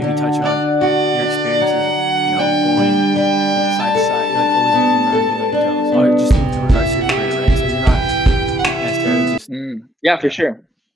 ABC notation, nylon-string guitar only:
X:1
M:4/4
L:1/8
Q:"Swing 16ths" 1/4=76
K:G
V:1 name="Nylon-string guitar"
D, D F D F,2 D G, | G, D A D B, A D B, | C, E G E E, G E B, |]